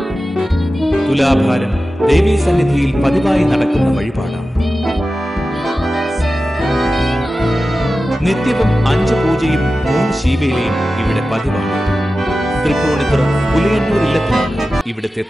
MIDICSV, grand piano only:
0, 0, Header, 1, 2, 480
1, 0, Start_track
1, 0, Key_signature, 1, "minor"
1, 0, Tempo, 405680
1, 127, Time_signature, 4, 2, 24, 8
1, 17523, End_track
2, 0, Start_track
2, 0, Title_t, "Grand piano"
2, 0, Program_c, 0, 0
2, 1563, Note_on_c, 0, 57, 67
2, 1568, Note_on_c, 0, 60, 64
2, 1569, Note_on_c, 0, 63, 64
2, 1572, Note_on_c, 0, 65, 59
2, 1573, Note_on_c, 0, 67, 74
2, 1846, Note_off_c, 0, 57, 0
2, 1849, Note_off_c, 0, 60, 0
2, 1849, Note_off_c, 0, 63, 0
2, 1851, Note_off_c, 0, 65, 0
2, 1851, Note_off_c, 0, 67, 0
2, 2357, Note_on_c, 0, 55, 78
2, 2359, Note_on_c, 0, 59, 68
2, 2359, Note_on_c, 0, 62, 69
2, 2368, Note_on_c, 0, 64, 65
2, 2368, Note_on_c, 0, 66, 86
2, 2507, Note_off_c, 0, 55, 0
2, 2508, Note_off_c, 0, 59, 0
2, 2508, Note_off_c, 0, 62, 0
2, 2512, Note_off_c, 0, 64, 0
2, 2512, Note_off_c, 0, 66, 0
2, 3471, Note_on_c, 0, 56, 70
2, 3477, Note_on_c, 0, 59, 64
2, 3480, Note_on_c, 0, 61, 67
2, 3485, Note_on_c, 0, 62, 63
2, 3485, Note_on_c, 0, 68, 79
2, 3759, Note_off_c, 0, 56, 0
2, 3762, Note_off_c, 0, 59, 0
2, 3763, Note_off_c, 0, 61, 0
2, 3765, Note_off_c, 0, 62, 0
2, 3766, Note_off_c, 0, 68, 0
2, 5706, Note_on_c, 0, 55, 67
2, 5710, Note_on_c, 0, 59, 62
2, 5710, Note_on_c, 0, 62, 63
2, 5713, Note_on_c, 0, 64, 60
2, 5715, Note_on_c, 0, 78, 76
2, 6321, Note_off_c, 0, 55, 0
2, 6323, Note_off_c, 0, 59, 0
2, 6323, Note_off_c, 0, 62, 0
2, 6325, Note_off_c, 0, 64, 0
2, 6326, Note_off_c, 0, 78, 0
2, 17523, End_track
0, 0, End_of_file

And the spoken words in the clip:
തുലാഭാരം ദേവീ സന്നിധിയിൽ പതിവായി നടക്കുന്ന വഴിപാടാണ്. നിത്യവും അഞ്ച് പൂജയും മൂന്ന് ശീവേലിയും ഇവിടെ പതിവാണ്. തൃപ്പൂണിത്തുറ പുലിയന്നൂർ ഇല്ലത്തിനാണ് ഇവിടുത്തെ